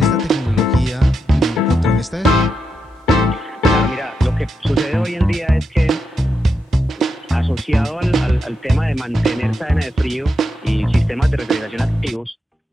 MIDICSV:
0, 0, Header, 1, 6, 480
1, 0, Start_track
1, 0, Key_signature, 0, "minor"
1, 0, Tempo, 560224
1, 1693, Time_signature, 4, 2, 24, 8
1, 10421, End_track
2, 0, Start_track
2, 0, Title_t, "Horn section"
2, 0, Program_c, 0, 61
2, 1936, Note_on_c, 0, 67, 95
2, 1936, Note_on_c, 0, 72, 99
2, 1937, Note_on_c, 0, 69, 94
2, 2060, Note_off_c, 0, 67, 0
2, 2061, Note_off_c, 0, 69, 0
2, 2061, Note_off_c, 0, 72, 0
2, 2650, Note_on_c, 0, 72, 92
2, 2651, Note_on_c, 0, 67, 89
2, 2655, Note_on_c, 0, 69, 96
2, 2776, Note_off_c, 0, 67, 0
2, 2776, Note_off_c, 0, 72, 0
2, 2779, Note_off_c, 0, 69, 0
2, 3130, Note_on_c, 0, 67, 101
2, 3130, Note_on_c, 0, 69, 97
2, 3132, Note_on_c, 0, 72, 102
2, 3255, Note_off_c, 0, 69, 0
2, 3256, Note_off_c, 0, 67, 0
2, 3257, Note_off_c, 0, 72, 0
2, 10421, End_track
3, 0, Start_track
3, 0, Title_t, "Clean electric guitar"
3, 0, Program_c, 1, 27
3, 12, Note_on_c, 1, 55, 88
3, 19, Note_on_c, 1, 60, 98
3, 24, Note_on_c, 1, 64, 96
3, 24, Note_on_c, 1, 69, 98
3, 155, Note_off_c, 1, 55, 0
3, 158, Note_off_c, 1, 60, 0
3, 161, Note_off_c, 1, 64, 0
3, 161, Note_off_c, 1, 69, 0
3, 491, Note_on_c, 1, 55, 81
3, 496, Note_on_c, 1, 60, 85
3, 498, Note_on_c, 1, 64, 84
3, 500, Note_on_c, 1, 69, 99
3, 633, Note_off_c, 1, 55, 0
3, 635, Note_off_c, 1, 60, 0
3, 637, Note_off_c, 1, 64, 0
3, 638, Note_off_c, 1, 69, 0
3, 1341, Note_on_c, 1, 69, 69
3, 1347, Note_on_c, 1, 60, 61
3, 1347, Note_on_c, 1, 64, 81
3, 1352, Note_on_c, 1, 55, 72
3, 1456, Note_off_c, 1, 69, 0
3, 1459, Note_off_c, 1, 60, 0
3, 1459, Note_off_c, 1, 64, 0
3, 1461, Note_off_c, 1, 55, 0
3, 1582, Note_on_c, 1, 69, 72
3, 1584, Note_on_c, 1, 64, 66
3, 1587, Note_on_c, 1, 60, 58
3, 1592, Note_on_c, 1, 55, 52
3, 1671, Note_off_c, 1, 69, 0
3, 1672, Note_off_c, 1, 64, 0
3, 1674, Note_off_c, 1, 60, 0
3, 1676, Note_off_c, 1, 55, 0
3, 1928, Note_on_c, 1, 55, 103
3, 1928, Note_on_c, 1, 60, 101
3, 1932, Note_on_c, 1, 64, 101
3, 1937, Note_on_c, 1, 69, 100
3, 2097, Note_off_c, 1, 60, 0
3, 2098, Note_off_c, 1, 55, 0
3, 2100, Note_off_c, 1, 64, 0
3, 2103, Note_off_c, 1, 69, 0
3, 2641, Note_on_c, 1, 69, 102
3, 2644, Note_on_c, 1, 60, 109
3, 2646, Note_on_c, 1, 64, 106
3, 2652, Note_on_c, 1, 55, 98
3, 2813, Note_off_c, 1, 69, 0
3, 2814, Note_off_c, 1, 60, 0
3, 2815, Note_off_c, 1, 64, 0
3, 2819, Note_off_c, 1, 55, 0
3, 3114, Note_on_c, 1, 69, 108
3, 3121, Note_on_c, 1, 64, 106
3, 3125, Note_on_c, 1, 60, 102
3, 3126, Note_on_c, 1, 55, 103
3, 3288, Note_off_c, 1, 69, 0
3, 3293, Note_off_c, 1, 64, 0
3, 3295, Note_off_c, 1, 55, 0
3, 3295, Note_off_c, 1, 60, 0
3, 10421, End_track
4, 0, Start_track
4, 0, Title_t, "Picked electric bass"
4, 0, Program_c, 2, 34
4, 398, Note_on_c, 2, 31, 80
4, 476, Note_off_c, 2, 31, 0
4, 634, Note_on_c, 2, 33, 101
4, 713, Note_off_c, 2, 33, 0
4, 871, Note_on_c, 2, 36, 103
4, 951, Note_off_c, 2, 36, 0
4, 1108, Note_on_c, 2, 38, 80
4, 1188, Note_off_c, 2, 38, 0
4, 1460, Note_on_c, 2, 40, 96
4, 1559, Note_off_c, 2, 40, 0
4, 1597, Note_on_c, 2, 34, 87
4, 1673, Note_off_c, 2, 34, 0
4, 1934, Note_on_c, 2, 33, 115
4, 2101, Note_off_c, 2, 33, 0
4, 2651, Note_on_c, 2, 33, 112
4, 2819, Note_off_c, 2, 33, 0
4, 3128, Note_on_c, 2, 33, 113
4, 3296, Note_off_c, 2, 33, 0
4, 3609, Note_on_c, 2, 33, 91
4, 3790, Note_off_c, 2, 33, 0
4, 3984, Note_on_c, 2, 33, 78
4, 4064, Note_off_c, 2, 33, 0
4, 4226, Note_on_c, 2, 45, 81
4, 4305, Note_off_c, 2, 45, 0
4, 4464, Note_on_c, 2, 43, 88
4, 4543, Note_off_c, 2, 43, 0
4, 4703, Note_on_c, 2, 38, 77
4, 4783, Note_off_c, 2, 38, 0
4, 4942, Note_on_c, 2, 36, 68
4, 5023, Note_off_c, 2, 36, 0
4, 5296, Note_on_c, 2, 36, 81
4, 5431, Note_off_c, 2, 36, 0
4, 5431, Note_on_c, 2, 34, 69
4, 5530, Note_off_c, 2, 34, 0
4, 5530, Note_on_c, 2, 33, 88
4, 5632, Note_off_c, 2, 33, 0
4, 5770, Note_on_c, 2, 36, 82
4, 5872, Note_off_c, 2, 36, 0
4, 6261, Note_on_c, 2, 40, 101
4, 6440, Note_off_c, 2, 40, 0
4, 6626, Note_on_c, 2, 45, 85
4, 6707, Note_off_c, 2, 45, 0
4, 6876, Note_on_c, 2, 33, 75
4, 6953, Note_off_c, 2, 33, 0
4, 6985, Note_on_c, 2, 36, 86
4, 7163, Note_off_c, 2, 36, 0
4, 7454, Note_on_c, 2, 33, 86
4, 7636, Note_off_c, 2, 33, 0
4, 7840, Note_on_c, 2, 33, 73
4, 7917, Note_off_c, 2, 33, 0
4, 8078, Note_on_c, 2, 45, 81
4, 8155, Note_off_c, 2, 45, 0
4, 8310, Note_on_c, 2, 40, 85
4, 8391, Note_off_c, 2, 40, 0
4, 9142, Note_on_c, 2, 36, 83
4, 9242, Note_off_c, 2, 36, 0
4, 9279, Note_on_c, 2, 34, 79
4, 9357, Note_off_c, 2, 34, 0
4, 9375, Note_on_c, 2, 33, 89
4, 9479, Note_off_c, 2, 33, 0
4, 9618, Note_on_c, 2, 36, 83
4, 9720, Note_off_c, 2, 36, 0
4, 10106, Note_on_c, 2, 33, 91
4, 10285, Note_off_c, 2, 33, 0
4, 10421, End_track
5, 0, Start_track
5, 0, Title_t, "Muted picked electric bass strokes"
5, 4090, Note_on_c, 9, 29, 42
5, 4176, Note_off_c, 9, 29, 0
5, 4575, Note_on_c, 9, 29, 42
5, 4661, Note_off_c, 9, 29, 0
5, 6501, Note_on_c, 9, 29, 47
5, 6587, Note_off_c, 9, 29, 0
5, 7944, Note_on_c, 9, 29, 41
5, 8030, Note_off_c, 9, 29, 0
5, 10346, Note_on_c, 9, 29, 49
5, 10421, Note_off_c, 9, 29, 0
5, 10421, End_track
6, 0, Start_track
6, 0, Title_t, "Drums"
6, 20, Note_on_c, 9, 42, 66
6, 106, Note_off_c, 9, 42, 0
6, 158, Note_on_c, 9, 38, 42
6, 244, Note_off_c, 9, 38, 0
6, 253, Note_on_c, 9, 42, 91
6, 259, Note_on_c, 9, 38, 112
6, 339, Note_off_c, 9, 42, 0
6, 345, Note_off_c, 9, 38, 0
6, 494, Note_on_c, 9, 42, 66
6, 579, Note_off_c, 9, 42, 0
6, 631, Note_on_c, 9, 36, 80
6, 716, Note_off_c, 9, 36, 0
6, 738, Note_on_c, 9, 42, 90
6, 823, Note_off_c, 9, 42, 0
6, 871, Note_on_c, 9, 36, 83
6, 875, Note_on_c, 9, 38, 36
6, 956, Note_off_c, 9, 36, 0
6, 960, Note_off_c, 9, 38, 0
6, 974, Note_on_c, 9, 42, 75
6, 1060, Note_off_c, 9, 42, 0
6, 1108, Note_on_c, 9, 36, 84
6, 1113, Note_on_c, 9, 38, 33
6, 1194, Note_off_c, 9, 36, 0
6, 1199, Note_off_c, 9, 38, 0
6, 1215, Note_on_c, 9, 42, 102
6, 1218, Note_on_c, 9, 38, 98
6, 1301, Note_off_c, 9, 42, 0
6, 1304, Note_off_c, 9, 38, 0
6, 1458, Note_on_c, 9, 42, 68
6, 1544, Note_off_c, 9, 42, 0
6, 1927, Note_on_c, 9, 49, 87
6, 1930, Note_on_c, 9, 36, 117
6, 1933, Note_on_c, 9, 38, 102
6, 2013, Note_off_c, 9, 49, 0
6, 2015, Note_off_c, 9, 36, 0
6, 2018, Note_off_c, 9, 38, 0
6, 2649, Note_on_c, 9, 36, 110
6, 2654, Note_on_c, 9, 38, 117
6, 2735, Note_off_c, 9, 36, 0
6, 2740, Note_off_c, 9, 38, 0
6, 3126, Note_on_c, 9, 49, 82
6, 3127, Note_on_c, 9, 36, 108
6, 3131, Note_on_c, 9, 38, 112
6, 3211, Note_off_c, 9, 49, 0
6, 3213, Note_off_c, 9, 36, 0
6, 3217, Note_off_c, 9, 38, 0
6, 3604, Note_on_c, 9, 42, 76
6, 3606, Note_on_c, 9, 36, 103
6, 3690, Note_off_c, 9, 42, 0
6, 3692, Note_off_c, 9, 36, 0
6, 3843, Note_on_c, 9, 42, 58
6, 3929, Note_off_c, 9, 42, 0
6, 3987, Note_on_c, 9, 38, 35
6, 4073, Note_off_c, 9, 38, 0
6, 4083, Note_on_c, 9, 42, 69
6, 4088, Note_on_c, 9, 38, 88
6, 4168, Note_off_c, 9, 42, 0
6, 4174, Note_off_c, 9, 38, 0
6, 4326, Note_on_c, 9, 42, 64
6, 4411, Note_off_c, 9, 42, 0
6, 4462, Note_on_c, 9, 36, 71
6, 4547, Note_off_c, 9, 36, 0
6, 4566, Note_on_c, 9, 42, 83
6, 4651, Note_off_c, 9, 42, 0
6, 4701, Note_on_c, 9, 36, 76
6, 4787, Note_off_c, 9, 36, 0
6, 4807, Note_on_c, 9, 42, 67
6, 4893, Note_off_c, 9, 42, 0
6, 4941, Note_on_c, 9, 36, 72
6, 4945, Note_on_c, 9, 38, 33
6, 5027, Note_off_c, 9, 36, 0
6, 5030, Note_off_c, 9, 38, 0
6, 5046, Note_on_c, 9, 42, 74
6, 5049, Note_on_c, 9, 38, 98
6, 5131, Note_off_c, 9, 42, 0
6, 5134, Note_off_c, 9, 38, 0
6, 5288, Note_on_c, 9, 42, 68
6, 5374, Note_off_c, 9, 42, 0
6, 5525, Note_on_c, 9, 42, 78
6, 5528, Note_on_c, 9, 36, 108
6, 5611, Note_off_c, 9, 42, 0
6, 5613, Note_off_c, 9, 36, 0
6, 5765, Note_on_c, 9, 42, 64
6, 5767, Note_on_c, 9, 36, 75
6, 5850, Note_off_c, 9, 42, 0
6, 5853, Note_off_c, 9, 36, 0
6, 5904, Note_on_c, 9, 38, 36
6, 5989, Note_off_c, 9, 38, 0
6, 6003, Note_on_c, 9, 42, 77
6, 6009, Note_on_c, 9, 38, 87
6, 6088, Note_off_c, 9, 42, 0
6, 6094, Note_off_c, 9, 38, 0
6, 6246, Note_on_c, 9, 42, 63
6, 6331, Note_off_c, 9, 42, 0
6, 6487, Note_on_c, 9, 42, 84
6, 6573, Note_off_c, 9, 42, 0
6, 6622, Note_on_c, 9, 38, 31
6, 6623, Note_on_c, 9, 36, 82
6, 6708, Note_off_c, 9, 38, 0
6, 6709, Note_off_c, 9, 36, 0
6, 6726, Note_on_c, 9, 42, 67
6, 6811, Note_off_c, 9, 42, 0
6, 6864, Note_on_c, 9, 38, 30
6, 6950, Note_off_c, 9, 38, 0
6, 6969, Note_on_c, 9, 42, 83
6, 6972, Note_on_c, 9, 38, 97
6, 7055, Note_off_c, 9, 42, 0
6, 7057, Note_off_c, 9, 38, 0
6, 7106, Note_on_c, 9, 36, 97
6, 7191, Note_off_c, 9, 36, 0
6, 7208, Note_on_c, 9, 42, 60
6, 7294, Note_off_c, 9, 42, 0
6, 7450, Note_on_c, 9, 42, 80
6, 7452, Note_on_c, 9, 36, 96
6, 7536, Note_off_c, 9, 42, 0
6, 7538, Note_off_c, 9, 36, 0
6, 7690, Note_on_c, 9, 42, 64
6, 7776, Note_off_c, 9, 42, 0
6, 7831, Note_on_c, 9, 38, 38
6, 7917, Note_off_c, 9, 38, 0
6, 7925, Note_on_c, 9, 42, 79
6, 7930, Note_on_c, 9, 38, 99
6, 8010, Note_off_c, 9, 42, 0
6, 8016, Note_off_c, 9, 38, 0
6, 8167, Note_on_c, 9, 42, 61
6, 8253, Note_off_c, 9, 42, 0
6, 8308, Note_on_c, 9, 36, 64
6, 8393, Note_off_c, 9, 36, 0
6, 8408, Note_on_c, 9, 42, 83
6, 8494, Note_off_c, 9, 42, 0
6, 8548, Note_on_c, 9, 36, 82
6, 8550, Note_on_c, 9, 38, 31
6, 8634, Note_off_c, 9, 36, 0
6, 8635, Note_off_c, 9, 38, 0
6, 8654, Note_on_c, 9, 42, 66
6, 8739, Note_off_c, 9, 42, 0
6, 8789, Note_on_c, 9, 36, 76
6, 8792, Note_on_c, 9, 38, 31
6, 8875, Note_off_c, 9, 36, 0
6, 8877, Note_off_c, 9, 38, 0
6, 8898, Note_on_c, 9, 42, 83
6, 8901, Note_on_c, 9, 38, 94
6, 8984, Note_off_c, 9, 42, 0
6, 8987, Note_off_c, 9, 38, 0
6, 9138, Note_on_c, 9, 42, 60
6, 9223, Note_off_c, 9, 42, 0
6, 9371, Note_on_c, 9, 42, 76
6, 9375, Note_on_c, 9, 36, 106
6, 9456, Note_off_c, 9, 42, 0
6, 9461, Note_off_c, 9, 36, 0
6, 9614, Note_on_c, 9, 42, 64
6, 9616, Note_on_c, 9, 36, 79
6, 9700, Note_off_c, 9, 42, 0
6, 9702, Note_off_c, 9, 36, 0
6, 9754, Note_on_c, 9, 38, 39
6, 9839, Note_off_c, 9, 38, 0
6, 9851, Note_on_c, 9, 42, 77
6, 9857, Note_on_c, 9, 38, 96
6, 9937, Note_off_c, 9, 42, 0
6, 9943, Note_off_c, 9, 38, 0
6, 10096, Note_on_c, 9, 42, 64
6, 10182, Note_off_c, 9, 42, 0
6, 10338, Note_on_c, 9, 42, 86
6, 10421, Note_off_c, 9, 42, 0
6, 10421, End_track
0, 0, End_of_file